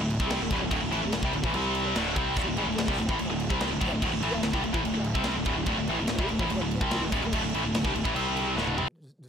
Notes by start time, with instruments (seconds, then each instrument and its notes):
0.00 picked electric bass D1, distorted electric guitar D2 A2
0.10 crash
0.20 picked electric bass C2, distorted electric guitar C3 G3 C4, kick
0.30 snare, crash
0.40 picked electric bass D1, distorted electric guitar D2 A2
0.51 picked electric bass D1, distorted electric guitar D2 A2, kick, crash
0.62 picked electric bass D1, distorted electric guitar D2 A2
0.70 picked electric bass D1, distorted electric guitar D2 A2, kick, crash
0.82 picked electric bass D1, distorted electric guitar D2 A2
0.91 picked electric bass A1, distorted electric guitar A2 E3, crash
1.02 picked electric bass D1, distorted electric guitar D2 A2
1.12 picked electric bass D1, distorted electric guitar D2 A2, snare, crash
1.23 picked electric bass C2, distorted electric guitar C3 G3, kick
1.33 picked electric bass D1, distorted electric guitar D2 A2, crash
1.43 picked electric bass A1, distorted electric guitar A2 E3, kick
1.54 picked electric bass C2, distorted electric guitar C3 G3 C4, crash
1.75 crash
1.95 picked electric bass D1, distorted electric guitar D2 A2 D3, snare, crash
2.16 picked electric bass C2, distorted electric guitar C3 G3 C4, kick, crash
2.37 picked electric bass D1, distorted electric guitar D2 A2, kick, crash
2.47 picked electric bass D1, distorted electric guitar D2 A2
2.57 picked electric bass A1, distorted electric guitar A2 E3, crash
2.66 picked electric bass D1, distorted electric guitar D2 A2
2.77 picked electric bass D1, distorted electric guitar D2 A2, snare, crash
2.88 picked electric bass C2, distorted electric guitar C3 G3, kick
2.98 picked electric bass D1, distorted electric guitar D2 A2, crash
3.09 picked electric bass A1, distorted electric guitar A2 E3, kick
3.19 picked electric bass D1, distorted electric guitar D2 A2, crash
3.29 picked electric bass D1, distorted electric guitar D2 A2
3.40 crash
3.49 picked electric bass C2, distorted electric guitar C3 G3 C4, kick
3.60 snare, crash
3.70 picked electric bass D1, distorted electric guitar D2 A2
3.80 picked electric bass D1, distorted electric guitar D2 A2, kick, crash
3.90 picked electric bass D1, distorted electric guitar D2 A2
4.02 picked electric bass D1, distorted electric guitar D2 A2, kick, crash
4.11 picked electric bass D1, distorted electric guitar D2 A2
4.21 picked electric bass A1, distorted electric guitar A2 E3, crash
4.31 picked electric bass D1, distorted electric guitar D2 A2
4.42 picked electric bass D1, distorted electric guitar D2 A2, snare, crash
4.54 picked electric bass C2, distorted electric guitar C3 G3, kick
4.63 picked electric bass D1, distorted electric guitar D2 A2, crash
4.73 picked electric bass A1, distorted electric guitar A2 E3, kick
4.83 picked electric bass D1, distorted electric guitar D2 A2, crash
4.94 picked electric bass D1, distorted electric guitar D2 A2
5.04 crash
5.15 picked electric bass C2, distorted electric guitar C3 G3 C4, kick
5.24 snare, crash
5.36 picked electric bass D1, distorted electric guitar D2 A2
5.45 picked electric bass D1, distorted electric guitar D2 A2, kick, crash
5.56 picked electric bass D1, distorted electric guitar D2 A2
5.66 picked electric bass D1, distorted electric guitar D2 A2, kick, crash
5.78 picked electric bass D1, distorted electric guitar D2 A2
5.88 picked electric bass A1, distorted electric guitar A2 E3, crash
5.98 picked electric bass D1, distorted electric guitar D2 A2
6.07 picked electric bass D1, distorted electric guitar D2 A2, snare, crash
6.18 picked electric bass C2, distorted electric guitar C3 G3, kick
6.29 picked electric bass D1, distorted electric guitar D2 A2, crash
6.39 picked electric bass A1, distorted electric guitar A2 E3, kick
6.49 picked electric bass D1, distorted electric guitar D2 A2, crash
6.59 picked electric bass D1, distorted electric guitar D2 A2
6.71 crash
6.80 picked electric bass C2, distorted electric guitar C3 G3 C4, kick
6.91 snare, crash
7.00 picked electric bass D1, distorted electric guitar D2 A2
7.12 picked electric bass D1, distorted electric guitar D2 A2, kick, crash
7.22 picked electric bass D1, distorted electric guitar D2 A2
7.32 picked electric bass D1, distorted electric guitar D2 A2, kick, crash
7.43 picked electric bass D1, distorted electric guitar D2 A2
7.54 picked electric bass A1, distorted electric guitar A2 E3, crash
7.64 picked electric bass D1, distorted electric guitar D2 A2
7.74 picked electric bass D1, distorted electric guitar D2 A2, snare, crash
7.84 picked electric bass C2, distorted electric guitar C3 G3, kick
7.94 picked electric bass D1, distorted electric guitar D2 A2, crash
8.05 picked electric bass A1, distorted electric guitar A2 E3, kick
8.15 picked electric bass C2, distorted electric guitar C3 G3 C4, crash
8.37 crash
8.56 picked electric bass D1, distorted electric guitar D2 A2 D3, snare
8.67 high tom
8.78 picked electric bass C2, distorted electric guitar C3 G3 C4, mid tom